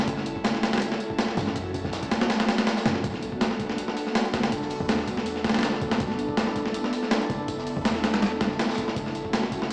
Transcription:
0.00 3.00 C#4 medium
0.00 3.00 E4 medium
0.00 3.00 F#4 medium
0.00 3.00 A4 medium
0.07 0.99 F#1 loud
0.07 kick loud
0.07 closed hi-hat medium
0.07 tambourine loud
0.17 snare soft
0.26 closed hi-hat medium
0.26 tambourine medium
0.36 kick medium
0.44 snare loud
0.44 closed hi-hat medium
0.44 tambourine medium
0.55 snare medium
0.63 snare loud
0.63 closed hi-hat medium
0.63 tambourine medium
0.73 snare medium
0.73 closed hi-hat medium
0.78 snare medium
0.78 closed hi-hat medium
0.82 closed hi-hat medium
0.82 tambourine medium
0.92 snare medium
1.00 closed hi-hat medium
1.00 tambourine medium
1.10 kick medium
1.19 snare loud
1.19 closed hi-hat medium
1.19 tambourine loud
1.28 snare soft
1.28 snare medium
1.37 1.83 F#2 loud
1.37 kick medium
1.37 snare loud
1.37 closed hi-hat medium
1.37 tambourine medium
1.47 snare medium
1.56 kick loud
1.56 closed hi-hat medium
1.56 tambourine medium
1.74 kick loud
1.74 closed hi-hat medium
1.74 tambourine medium
1.84 2.47 B1 medium
1.84 snare soft
1.93 snare loud
1.93 closed hi-hat medium
1.93 tambourine medium
2.03 kick loud
2.03 snare soft
2.03 closed hi-hat medium
2.11 snare loud
2.11 closed hi-hat medium
2.11 tambourine medium
2.21 snare loud
2.21 closed hi-hat medium
2.30 snare loud
2.30 closed hi-hat medium
2.30 tambourine medium
2.40 snare loud
2.40 closed hi-hat medium
2.48 snare loud
2.48 snare medium
2.48 closed hi-hat medium
2.48 tambourine medium
2.58 snare soft
2.58 snare loud
2.58 closed hi-hat medium
2.67 snare loud
2.67 closed hi-hat medium
2.67 tambourine medium
2.77 snare loud
2.77 snare soft
2.77 tambourine medium
2.85 3.02 F#2 loud
2.85 snare loud
2.85 closed hi-hat medium
2.85 tambourine medium
2.96 snare medium
3.04 3.95 B1 loud
3.04 8.92 B3 medium
3.04 8.92 D4 medium
3.04 5.97 F#4 medium
3.04 9.72 A4 loud
3.04 kick loud
3.04 closed hi-hat medium
3.04 tambourine medium
3.14 snare soft
3.22 closed hi-hat medium
3.22 tambourine medium
3.32 kick loud
3.41 snare loud
3.41 closed hi-hat medium
3.41 tambourine medium
3.51 snare medium
3.60 kick loud
3.60 closed hi-hat medium
3.60 tambourine medium
3.70 snare medium
3.78 closed hi-hat medium
3.78 tambourine medium
3.88 snare medium
3.97 open hi-hat medium
3.97 tambourine medium
4.07 snare soft
4.15 snare loud
4.15 closed hi-hat medium
4.15 tambourine medium
4.25 snare medium
4.25 closed hi-hat soft
4.33 4.79 F#1 loud
4.33 snare loud
4.33 closed hi-hat medium
4.33 tambourine medium
4.43 snare loud
4.43 closed hi-hat medium
4.52 kick loud
4.52 closed hi-hat medium
4.52 tambourine medium
4.62 snare soft
4.70 closed hi-hat medium
4.70 open hi-hat medium
4.80 5.43 E2 medium
4.80 kick loud
4.89 snare loud
4.89 closed hi-hat medium
4.89 tambourine medium
4.99 snare soft
5.08 kick loud
5.08 closed hi-hat medium
5.08 tambourine medium
5.17 snare medium
5.26 closed hi-hat medium
5.26 tambourine loud
5.36 snare soft
5.44 5.80 F#1 medium
5.44 snare medium
5.44 closed hi-hat medium
5.44 tambourine medium
5.49 snare medium
5.49 closed hi-hat medium
5.54 snare soft
5.54 snare loud
5.54 closed hi-hat medium
5.59 snare medium
5.59 closed hi-hat medium
5.63 snare loud
5.63 closed hi-hat medium
5.63 tambourine medium
5.73 snare soft
5.81 5.98 B1 loud
5.81 kick medium
5.81 closed hi-hat medium
5.81 tambourine medium
5.91 snare loud
5.91 snare medium
5.91 closed hi-hat medium
6.00 6.91 B1 loud
6.00 9.72 E4 medium
6.00 kick loud
6.00 closed hi-hat medium
6.00 tambourine medium
6.10 snare soft
6.19 closed hi-hat medium
6.19 tambourine medium
6.29 kick loud
6.37 snare loud
6.37 closed hi-hat medium
6.37 tambourine medium
6.47 snare medium
6.56 kick medium
6.56 closed hi-hat medium
6.56 tambourine medium
6.66 snare medium
6.74 closed hi-hat medium
6.74 tambourine medium
6.84 snare medium
6.93 open hi-hat medium
6.93 tambourine medium
7.03 snare soft
7.11 snare loud
7.11 closed hi-hat medium
7.11 tambourine medium
7.21 snare medium
7.21 closed hi-hat soft
7.30 7.75 F#1 loud
7.30 kick loud
7.30 closed hi-hat medium
7.30 tambourine medium
7.48 kick loud
7.48 closed hi-hat medium
7.48 tambourine loud
7.58 snare medium
7.67 closed hi-hat medium
7.67 open hi-hat medium
7.77 8.40 E2 medium
7.77 kick medium
7.85 snare loud
7.85 closed hi-hat medium
7.85 tambourine medium
7.95 snare soft
8.04 snare loud
8.04 closed hi-hat medium
8.04 tambourine medium
8.14 snare loud
8.14 closed hi-hat medium
8.22 snare loud
8.22 closed hi-hat medium
8.22 tambourine medium
8.40 8.58 F#1 medium
8.40 snare loud
8.40 closed hi-hat medium
8.40 tambourine medium
8.51 snare soft
8.59 snare loud
8.59 closed hi-hat medium
8.59 tambourine medium
8.69 snare soft
8.69 snare medium
8.69 tambourine medium
8.74 snare loud
8.74 tambourine medium
8.78 kick medium
8.78 closed hi-hat medium
8.78 tambourine medium
8.88 snare medium
8.96 9.72 F#1 loud
8.96 9.72 C#4 medium
8.96 9.72 F#4 medium
8.96 kick loud
8.96 closed hi-hat medium
8.96 tambourine medium
9.06 snare soft
9.15 closed hi-hat medium
9.15 tambourine medium
9.25 kick loud
9.33 snare loud
9.33 closed hi-hat medium
9.33 tambourine medium
9.43 snare medium
9.52 kick loud
9.52 closed hi-hat medium
9.52 tambourine medium
9.62 snare medium

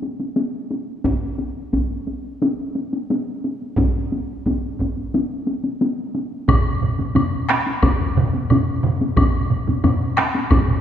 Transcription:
0.02 taiko high soft
0.20 taiko high soft
0.36 taiko high medium
0.54 taiko high soft
0.71 taiko high soft
0.88 taiko high soft
1.04 taiko medium
1.04 taiko high medium
1.22 taiko high soft
1.39 taiko high soft
1.56 taiko high soft
1.73 taiko medium
1.73 taiko high medium
1.91 taiko high soft
2.07 taiko high soft
2.25 taiko high soft
2.42 taiko high medium
2.59 taiko high soft
2.76 taiko high soft
2.93 taiko high soft
3.10 taiko high medium
3.28 taiko high soft
3.44 taiko high soft
3.62 taiko high soft
3.77 taiko medium
3.77 taiko high medium
3.96 taiko high soft
4.12 taiko high soft
4.30 taiko high soft
4.46 taiko medium
4.46 taiko high medium
4.63 taiko high soft
4.79 taiko medium
4.79 taiko high soft
4.97 taiko high soft
5.14 taiko high medium
5.30 taiko high soft
5.47 taiko high soft
5.64 taiko high soft
5.81 taiko high medium
5.98 taiko high soft
6.15 taiko high soft
6.32 taiko high soft
6.48 taiko medium
6.48 taiko low-mid medium
6.48 taiko mid medium
6.48 taiko high soft
6.48 high woodblock medium
6.81 taiko low-mid medium
6.81 taiko mid medium
6.98 taiko low-mid medium
6.98 taiko mid medium
6.98 taiko high soft
7.16 taiko low-mid medium
7.16 taiko mid medium
7.16 taiko high medium
7.16 high woodblock soft
7.49 taiko rim medium
7.49 taiko high soft
7.49 high woodblock soft
7.66 taiko high soft
7.83 taiko medium
7.83 taiko low-mid medium
7.83 taiko mid medium
7.83 taiko high medium
7.83 high woodblock soft
8.00 taiko low-mid medium
8.00 taiko mid medium
8.16 taiko low-mid medium
8.16 taiko mid medium
8.34 taiko high soft
8.50 taiko low-mid medium
8.50 taiko mid medium
8.50 taiko high medium
8.50 high woodblock soft
8.83 taiko low-mid medium
8.83 taiko mid medium
9.01 taiko high soft
9.17 taiko medium
9.17 taiko low-mid medium
9.17 taiko mid medium
9.17 taiko high medium
9.17 high woodblock soft
9.51 taiko low-mid medium
9.51 taiko mid medium
9.67 taiko low-mid medium
9.67 taiko mid medium
9.67 taiko high soft
9.84 taiko low-mid medium
9.84 taiko mid medium
9.84 taiko high medium
9.84 high woodblock soft
10.17 taiko rim medium
10.17 taiko high soft
10.17 high woodblock soft
10.35 taiko high medium
10.51 taiko medium
10.51 taiko low-mid medium
10.51 taiko mid medium
10.51 taiko high medium
10.51 high woodblock soft
10.67 taiko low-mid medium
10.67 taiko mid medium

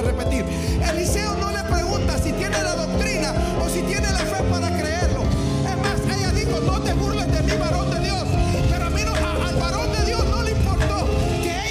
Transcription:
0.05 0.25 C2 loud
0.05 0.24 C4 medium
0.05 0.23 C5 medium
0.05 kick loud
0.05 closed hi-hat medium
0.26 0.59 C2 loud
0.26 0.85 C4 medium
0.26 0.85 C5 medium
0.26 kick medium
0.26 closed hi-hat medium
0.37 closed hi-hat medium
0.47 closed hi-hat medium
0.52 closed hi-hat medium
0.58 0.67 D#2 loud
0.58 closed hi-hat medium
0.62 closed hi-hat medium
0.67 0.78 C2 loud
0.67 kick loud
0.67 closed hi-hat medium
0.78 1.07 C2 loud
0.78 kick loud
0.88 1.07 D#4 medium
0.88 1.06 D#5 medium
0.88 clap loud
0.88 closed hi-hat medium
0.93 closed hi-hat medium
0.99 closed hi-hat medium
1.04 closed hi-hat soft
1.09 1.68 C2 loud
1.09 1.27 C4 medium
1.09 1.27 C5 medium
1.09 kick medium
1.09 closed hi-hat medium
1.29 1.48 F4 medium
1.29 1.47 F5 medium
1.29 closed hi-hat medium
1.50 closed hi-hat soft
1.50 open hi-hat medium
1.61 closed hi-hat medium
1.70 2.01 F1 loud
1.70 1.89 F4 medium
1.70 1.89 F5 medium
1.70 kick loud
1.91 2.51 C4 medium
1.91 2.50 C5 medium
1.91 2.11 F5 medium
2.02 2.91 F1 loud
2.02 kick loud
2.12 2.91 D#5 loud
2.53 2.72 D#4 medium
2.53 2.72 D#5 medium
2.53 clap loud
2.73 2.92 C4 medium
2.73 2.92 C5 medium
2.94 3.35 F1 loud
2.94 3.13 C4 medium
2.94 3.12 C5 medium
2.94 3.14 G5 medium
2.94 kick medium
3.16 3.34 D#4 medium
3.16 3.34 D#5 medium
3.16 3.35 F5 medium
3.36 3.56 F1 loud
3.36 3.55 F4 medium
3.36 3.54 F5 medium
3.36 kick loud
3.57 3.79 F1 loud
3.57 4.16 C4 medium
3.57 4.15 C5 medium
3.57 3.77 D5 medium
3.57 kick medium
3.78 3.90 G#1 loud
3.78 4.56 D#5 medium
3.89 3.98 F1 loud
3.98 4.09 F1 loud
3.98 kick loud
4.09 4.31 F1 loud
4.09 kick medium
4.19 4.38 D#4 medium
4.19 4.37 D#5 medium
4.19 clap loud
4.30 4.39 G#2 medium
4.40 4.99 F2 loud
4.40 4.58 C4 medium
4.40 4.58 C5 medium
4.40 kick medium
4.61 4.79 F4 medium
4.61 4.79 F5 medium
4.61 4.80 F5 medium
4.82 5.01 D#5 medium
5.02 5.24 C2 loud
5.02 5.21 C4 medium
5.02 5.20 C5 medium
5.02 kick loud
5.22 5.33 C3 loud
5.22 5.81 G3 medium
5.22 5.81 G4 medium
5.22 5.42 D5 medium
5.33 6.22 D#2 loud
5.33 kick medium
5.43 6.22 C5 loud
5.84 6.03 G#3 medium
5.84 6.03 G#4 medium
5.84 clap loud
6.06 6.24 G3 medium
6.06 6.24 G4 medium
6.26 6.66 C2 loud
6.26 6.45 G3 medium
6.26 6.44 G4 medium
6.26 6.46 D#5 medium
6.26 kick medium
6.46 6.65 A#3 medium
6.46 6.64 A#4 medium
6.46 6.67 D5 medium
6.67 6.87 C2 loud
6.67 6.86 C4 medium
6.67 6.85 C5 medium
6.67 kick loud
6.88 7.21 C2 loud
6.88 7.47 C4 medium
6.88 7.07 C5 medium
6.88 7.47 C5 medium
6.88 kick loud
7.08 8.29 D#5 medium
7.20 7.29 D#2 loud
7.29 7.40 C2 loud
7.29 kick loud
7.40 7.69 C2 loud
7.40 kick loud
7.50 7.69 D#4 medium
7.50 7.69 D#5 medium
7.50 clap loud
7.71 8.30 C2 loud
7.71 7.89 C4 medium
7.71 7.89 C5 medium
7.71 kick medium
7.91 8.10 F4 medium
7.91 8.09 F5 medium
8.33 8.63 F1 loud
8.33 8.51 F4 medium
8.33 8.51 F5 medium
8.33 kick loud
8.33 closed hi-hat medium
8.53 9.13 C4 medium
8.53 9.12 C5 medium
8.53 8.73 F5 medium
8.53 closed hi-hat medium
8.64 9.53 F1 loud
8.64 kick medium
8.74 9.53 D#5 loud
8.74 closed hi-hat soft
8.80 closed hi-hat medium
8.85 closed hi-hat medium
8.90 closed hi-hat medium
8.95 closed hi-hat medium
9.15 9.34 D#4 medium
9.15 9.34 D#5 medium
9.15 clap loud
9.15 closed hi-hat medium
9.36 9.54 C4 medium
9.36 9.54 C5 medium
9.36 closed hi-hat medium
9.56 9.97 F1 loud
9.56 9.75 C4 medium
9.56 9.75 C5 medium
9.56 9.77 G5 medium
9.56 kick medium
9.56 closed hi-hat medium
9.78 9.96 D#4 medium
9.78 9.96 D#5 medium
9.78 9.97 F5 medium
9.78 closed hi-hat medium
9.98 10.18 F1 loud
9.98 10.17 F4 medium
9.98 10.16 F5 medium
9.98 kick loud
9.98 closed hi-hat medium
10.19 10.41 F1 loud
10.19 10.78 C4 medium
10.19 10.77 C5 medium
10.19 kick loud
10.19 closed hi-hat medium
10.40 10.52 G#1 loud
10.40 closed hi-hat medium
10.51 10.60 F1 loud
10.51 closed hi-hat medium
10.60 10.71 F1 loud
10.60 kick loud
10.60 closed hi-hat medium
10.71 10.94 F1 loud
10.71 kick loud
10.81 11.00 D#4 medium
10.81 10.99 D#5 medium
10.81 clap loud
10.81 closed hi-hat medium
10.92 11.01 G#2 loud
11.02 11.59 F2 loud
11.02 11.20 C4 medium
11.02 11.20 C5 medium
11.02 kick medium
11.02 closed hi-hat medium
11.22 11.41 F4 medium
11.22 11.41 F5 medium
11.22 closed hi-hat medium
11.29 closed hi-hat medium
11.36 closed hi-hat medium
11.43 closed hi-hat medium
11.43 open hi-hat medium
11.54 closed hi-hat medium

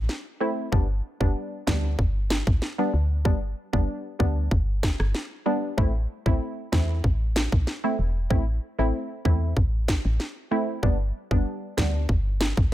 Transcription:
0.09 snare medium
0.41 0.70 A3 medium
0.41 0.70 C4 medium
0.41 0.70 E4 medium
0.72 1.01 G1 loud
0.72 0.86 G3 medium
0.72 0.87 B3 medium
0.72 0.87 D4 loud
0.72 kick loud
1.20 1.34 G1 loud
1.20 1.63 G3 medium
1.20 1.64 B3 medium
1.20 1.64 D4 medium
1.20 kick medium
1.67 1.96 D2 medium
1.67 1.96 G3 medium
1.67 1.96 B3 medium
1.67 1.96 D4 medium
1.67 kick medium
1.67 snare loud
1.99 2.43 G1 loud
1.99 kick medium
2.30 snare loud
2.47 2.61 A1 medium
2.47 kick medium
2.62 snare medium
2.78 2.91 G3 medium
2.78 2.91 B3 medium
2.78 2.91 D4 medium
2.94 3.27 D2 medium
3.25 3.54 G1 loud
3.25 3.39 G3 medium
3.25 3.39 B3 medium
3.25 3.40 D4 loud
3.25 kick loud
3.73 3.87 G1 medium
3.73 4.16 G3 medium
3.73 4.16 B3 medium
3.73 4.16 D4 medium
3.73 kick medium
4.19 4.49 D2 medium
4.19 4.49 G3 medium
4.19 4.49 B3 medium
4.19 4.49 D4 medium
4.19 kick loud
4.51 4.96 G1 loud
4.51 kick loud
4.83 kick medium
4.83 snare loud
5.00 5.13 G1 medium
5.00 cross-stick loud
5.15 snare medium
5.46 5.75 G3 medium
5.46 5.75 B3 medium
5.46 5.75 D4 medium
5.77 6.07 A1 loud
5.77 5.92 A3 medium
5.77 5.92 C4 medium
5.77 5.92 E4 loud
5.77 kick loud
6.26 6.40 A1 medium
6.26 6.69 A3 medium
6.26 6.69 C4 medium
6.26 6.69 E4 medium
6.26 kick medium
6.72 7.01 E2 medium
6.72 7.02 A3 medium
6.72 7.02 C4 medium
6.72 7.02 E4 medium
6.72 kick medium
6.72 snare loud
7.04 7.48 A1 loud
7.04 kick medium
7.36 snare loud
7.52 7.66 B1 medium
7.52 kick loud
7.67 snare medium
7.84 7.96 A3 medium
7.84 7.97 C4 medium
7.84 7.97 E4 medium
7.99 8.28 E1 medium
8.30 8.59 A1 loud
8.30 8.45 A3 medium
8.30 8.45 C4 medium
8.30 8.45 E4 loud
8.30 kick loud
8.79 8.92 A1 medium
8.79 9.21 A3 medium
8.79 9.22 C4 medium
8.79 9.22 E4 medium
9.25 9.54 E2 medium
9.25 9.54 A3 medium
9.25 9.54 C4 medium
9.25 9.54 E4 medium
9.25 kick medium
9.57 10.01 A1 loud
9.57 kick medium
9.88 kick medium
9.88 snare loud
10.05 10.18 A1 loud
10.20 snare medium
10.51 10.80 A3 medium
10.51 10.81 C4 medium
10.51 10.81 E4 medium
10.83 11.12 G1 loud
10.83 10.97 G3 medium
10.83 10.97 B3 medium
10.83 10.97 D4 loud
10.83 kick loud
11.31 11.45 G1 loud
11.31 11.74 G3 medium
11.31 11.74 B3 medium
11.31 11.74 D4 medium
11.31 kick medium
11.77 12.07 D2 medium
11.77 12.07 G3 medium
11.77 12.07 B3 medium
11.77 12.07 D4 medium
11.77 kick loud
11.77 snare loud
12.09 12.53 G1 loud
12.09 kick medium
12.41 snare loud
12.57 12.71 A1 medium
12.57 kick loud

